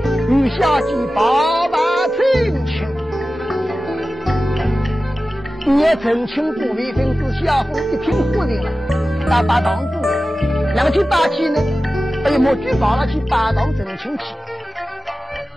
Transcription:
<<
  \new Staff \with { instrumentName = "FM electric piano" } { \time 6/8 \key a \mixolydian \tempo 4. = 52 a'8. b'16 cis''8 a'8. b'16 b'8 | a'4 g'8 fis'8 e'8 fis'8~ | fis'4. g'4 r8 | r4 a'8 b'4 cis''8 |
dis''8 e''8 d''4 cis''8 b'8 | a'8 fis'8 e'8 a'8 r4 | }
  \new Staff \with { instrumentName = "FM electric piano" } { \time 6/8 \key a \mixolydian <b cis' gis'>2. | <e b c' e'>2~ <e b c' e'>8 <fis b c' e'>8 | <a b fis'>8 r2 <a b fis'>8 | <a e' gis'>4. <a cis' dis'>4. |
<fis gis dis'>8 r4 <eis b d'>4. | <e a c'>8 r4 <dis a c'>4. | }
  \new Staff \with { instrumentName = "Fingered electric bass" } { \clef bass \time 6/8 \key a \mixolydian a,,2. | d,4. fis,4 fis,,8 | g,,2. | fis,,4. b,,4 dis,8 |
e,4. cis,4 r8 | fis,,4. b,,4 g,,8 | }
>>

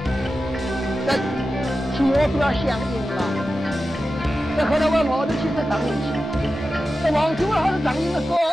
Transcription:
<<
  \new Staff \with { instrumentName = "Soft synth lead" } { \time 4/4 \key c \major \tempo 4 = 115 c''2 g''4 f''4 | e''2 d''4. r8 | r4. e''8 e''8 a''8 g''8 f''8 | e''8 d''8 f''4 r4 c''4 | }
  \new Staff \with { instrumentName = "Twelve-string acoustic guitar" } { \time 4/4 \key c \major e8 a8 c'8 g'8 c'8 a8 c'8 e8 | e8 a8 c'8 g'8 c'8 a8 c'8 e8 | r8 a8 d'4 d'8 a8 d'4~ | d'8 a8 d'4 d'8 a8 d'8 e8 | }
  \new Staff \with { instrumentName = "Distorted electric guitar" } { \time 4/4 \key c \major <c g c'>4 <c g c'>8 <g c'>8 <c g c'>4 <c g c'>4 | <c g c'>4 <c g c'>8 <g c'>8 <c g c'>4 <c g c'>4 | <d a d'>4 <d a d'>8 <a d'>8 <d a d'>4 <d a d'>4 | <d a d'>4 <d a d'>8 <a d'>8 <d a d'>4 <d a d'>4 | }
  \new Staff \with { instrumentName = "Clean electric guitar" } { \clef bass \time 4/4 \key c \major <c e g e' a'>1~ | <c e g e' a'>1 | <d f a d' e'>1~ | <d f a d' e'>1 | }
  \new Staff \with { instrumentName = "Fingered electric bass" } { \clef bass \time 4/4 \key c \major c,2 g,8 c,4. | c,2 g,8 g,8 e,8 d,8 | d,2 a,,8 d,4. | d,2 a,,8 d,4. | }
  \new DrumStaff \with { instrumentName = "Drums" } \drummode { \time 4/4 <hho bd>4 hho4 <hho sn>4 hho4 | <hho bd>8. bd16 hho4 <hho sn>4 hho4 | <hho bd>4 hho4 <hho sn>8. sn16 hho4 | <hho bd>4 hho4 <hho sn>4 hho4 | }
>>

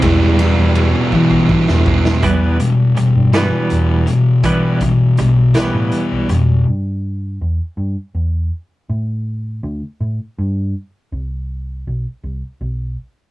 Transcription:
<<
  \new Staff \with { instrumentName = "Distorted electric guitar" } { \time 6/8 \key e \minor \tempo 4. = 54 <e g b e'>8 <e g b e'>4 <e g b e'>8 <e g b e'>8 <e g b e'>8 | r2. | r2. | r2. |
r2. | r2. | }
  \new Staff \with { instrumentName = "Cello" } { \clef bass \time 6/8 \key e \minor g2 r4 | r2. | r2. | r2. |
r2. | r2. | }
  \new Staff \with { instrumentName = "Clean electric guitar" } { \clef bass \time 6/8 \key e \minor r2. | <e g b>8 <e g>8 <e g>8 <e g b>4 <e g>8 | <e g b>8 <e g>8 <e g>8 <e g b>4 <e g>8 | r2. |
r2. | r2. | }
  \new Staff \with { instrumentName = "Distorted electric guitar" } { \clef bass \time 6/8 \key e \minor <e, b, e>8 <e, b, e>4 <e, b, e>8 <e, b, e>8 <e, b, e>8 | <e, b, e>8 <e, b,>8 <e, b,>8 <e, b, e>4 <e, b,>8 | <e, b, e>8 <e, b,>8 <e, b,>8 <e, b, e>4 <e, b,>8 | r2. |
r2. | r2. | }
  \new Staff \with { instrumentName = "Picked electric bass" } { \clef bass \time 6/8 \key e \minor e,8. e,8 r16 e8. e,8. | e,8 r8. g,8 r16 e,8 r8 | e4 b,,8. a,16 r16 b,,16 f,8 | g,4 e,16 r16 g,16 r16 e,8 r8 |
a,4 d,16 r16 a,16 r16 g,8 r8 | c,4 b,,16 r16 c,16 r16 b,,8 r8 | }
  \new DrumStaff \with { instrumentName = "Drums" } \drummode { \time 6/8 <bd cymr>8 cymr8 cymr8 bd16 bd16 bd16 sn16 bd16 sn16 | <hh bd>8 hh8 hh8 <hh sn>8 hh8 hh8 | <hh bd>8 <hh bd>8 hh8 <hh sn>8 hh8 hh8 | r4. r4. |
r4. r4. | r4. r4. | }
>>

